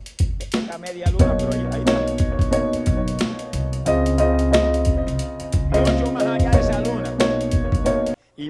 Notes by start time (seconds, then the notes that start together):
0.06 closed hi-hat
0.19 kick, closed hi-hat
0.41 closed hi-hat
0.52 snare, closed hi-hat
0.72 closed hi-hat
0.86 closed hi-hat
1.06 kick, closed hi-hat
1.19 B1 B2 A#3 D#4 C#5, kick, closed hi-hat
1.39 closed hi-hat
1.52 closed hi-hat
1.72 closed hi-hat
1.85 B2 A#3 D#4 C#5, snare, closed hi-hat
2.08 closed hi-hat
2.18 kick, closed hi-hat
2.39 A#1, kick, closed hi-hat
2.51 B2 A#3 D#4 C#5, closed hi-hat
2.73 muted upright bass stroke, closed hi-hat
2.86 B1, kick, closed hi-hat
3.08 closed hi-hat
3.19 snare, closed hi-hat
3.39 closed hi-hat
3.53 C2, closed hi-hat
3.73 closed hi-hat
3.85 C#2 C#3 C4 F4 D#5, closed hi-hat
4.06 closed hi-hat
4.18 C#3 C4 F4 D#5, closed hi-hat
4.39 closed hi-hat
4.51 C#3 C4 F4 D#5, snare, closed hi-hat
4.74 closed hi-hat
4.85 kick, closed hi-hat
5.07 C2, closed hi-hat
5.19 closed hi-hat
5.40 muted upright bass stroke, closed hi-hat
5.52 C#2, kick, closed hi-hat
5.72 C#3 C4 F4 D#5, closed hi-hat
5.84 C#3 C4 F4 D#5, snare, closed hi-hat
6.06 closed hi-hat
6.18 C#3 C4 F4 D#5, closed hi-hat
6.39 kick, closed hi-hat
6.52 B1 B2 A#3 D#4 C#5, kick, closed hi-hat
6.73 closed hi-hat
6.85 closed hi-hat
7.05 closed hi-hat
7.18 B2 A#3 D#4 C#5, snare, closed hi-hat
7.41 closed hi-hat
7.51 kick, closed hi-hat
7.72 A#1, kick, closed hi-hat
7.84 B2 A#3 D#4 C#5, closed hi-hat
8.06 muted upright bass stroke, closed hi-hat